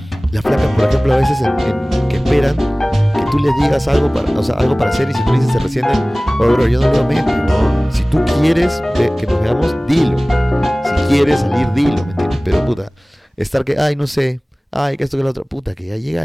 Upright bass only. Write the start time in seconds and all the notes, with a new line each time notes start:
0.57 G#1
0.90 C2
1.24 D#2
1.58 D2
1.91 C2
2.25 A#1
2.59 G1
2.92 G#1
3.13 muted upright bass stroke
3.25 A#1
3.36 G1
3.47 F1
3.59 C2
3.93 D2
4.26 E2
4.59 F2
4.93 G2
5.26 B2
5.59 C#3
5.93 G#2
6.13 muted upright bass stroke
6.26 C#2
6.59 C2
6.93 A#1
7.26 D2
7.60 C2
7.94 A#1
8.27 D#2
8.61 D2
8.95 F2
9.28 D#2
9.61 D2
9.83 muted upright bass stroke
9.95 C2
10.29 B1
10.62 D2
10.96 F2
11.30 F#2
11.62 G2
11.84 muted upright bass stroke
11.96 F2
12.30 D2
12.51 C2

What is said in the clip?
las flacas, por ejemplo, a veces en, que esperan que tú les digas algo para, o sea, algo para hacer y si no le dices se resienten, oh, bro, yo no leo mente, si tú quieres que nos veamos, dilo. Si quieres salir, dilo, ¿me entiendes? Pero puta, estar que, ay, no sé, ay, que esto que lo otro, puta, que ya llega